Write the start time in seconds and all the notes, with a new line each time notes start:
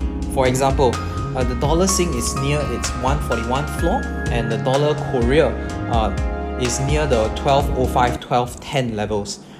Already playing: F3 C4 G#4 D#5
0.00 C#2 C#3 C#4 D#4 G#4 F5, impact
0.22 closed hi-hat
0.45 C#3 A#3, closed hi-hat
0.70 F2 C4, kick, closed hi-hat
0.93 F3 D#6, clap, closed hi-hat
1.17 C#3, closed hi-hat
1.41 C#2 D#4, kick, closed hi-hat
1.65 kick
1.89 F3 C#6, closed hi-hat
2.13 closed hi-hat
2.36 A#3 D#6, closed hi-hat
2.60 C4
2.84 F3, clap, closed hi-hat
3.08 C#2, kick, closed hi-hat
3.31 A#3 F6, closed hi-hat, open hi-hat
3.43 closed hi-hat
3.55 C4, closed hi-hat
3.67 closed hi-hat
3.75 C#2 C#3 F3 C4 G#6, kick, closed hi-hat
3.80 C#4 D#4
3.84 A#4
4.03 closed hi-hat
4.26 C#3 A#3, kick, closed hi-hat
4.50 C4, closed hi-hat
4.74 F3, clap, closed hi-hat
4.98 closed hi-hat
5.22 C#2 D#4, kick, closed hi-hat
5.69 G#2 F3, closed hi-hat
5.93 C#2, kick, closed hi-hat
6.17 C4, kick, closed hi-hat
6.65 F3 G#5, clap, closed hi-hat
6.89 C#2, kick, closed hi-hat
7.13 C4 F5, closed hi-hat, open hi-hat
7.25 closed hi-hat
7.37 closed hi-hat
7.48 closed hi-hat
7.56 C#3 F3 C4
7.60 C#2 C#4 D#4, kick, closed hi-hat
7.65 A#4
7.84 closed hi-hat
8.07 C4, closed hi-hat